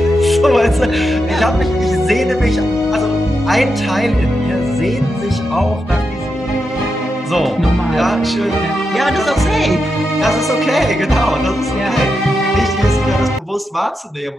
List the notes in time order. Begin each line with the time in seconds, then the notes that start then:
Already playing: E2 E3 G#4 B4 E5
0.67 D#2 F#3 D#4 C#5 F#5, taiko
1.25 E4
1.54 F#4, taiko
2.40 G#1 G#3 D#4 B4 D#5, taiko
2.70 F#3
2.99 D#3
3.26 G#3 C#4, taiko
4.13 A1 B3 C#5 E5, taiko
5.01 D#2 G3 A#3 C#5 D#5 G5, taiko mid
5.30 taiko low-mid
5.60 taiko low
5.88 G#1 C3 G#3 C4 D#4 G#4 C5 D#5 G#5, taiko
6.18 G#1 G#4 D#5 G#5
6.47 G#1 G#4 D#5 G#5
6.77 G#1 G#4 D#5 G#5
7.34 G#1 G#4 D#5 G#5
7.63 D#2 A#2 G3 A#3 A#4 D#5 G5, taiko
7.92 D#2 A#4 D#5 G5
8.21 D#2 A#4 D#5 G5
8.50 D#2 G3 G4 A#4 D#5 G5
9.08 D#2 A#4 D#5 G5
9.37 G#1 G#2 D#3 C4 D#4 C5 D#5 G#5, taiko
9.66 G#1 C5 D#5 G#5
9.94 G#1 C5 D#5 G#5
10.22 G#1 C5 D#5 G#5
10.80 G#1 C5 D#5 G#5
11.09 C2 C3 C4 C5 D#5 G5, taiko
11.38 C2 C5 D#5 G5
11.68 C2 C5 D#5 G5
11.97 C2 G3 G4 C5 D#5 G5, taiko mid
12.26 taiko mid
12.53 C2 C5 D#5 G5, taiko low
12.81 G#1 G#2 C3 C4 D#4 C5 D#5 G#5, taiko
13.10 G#1 C5 D#5 G#5, taiko low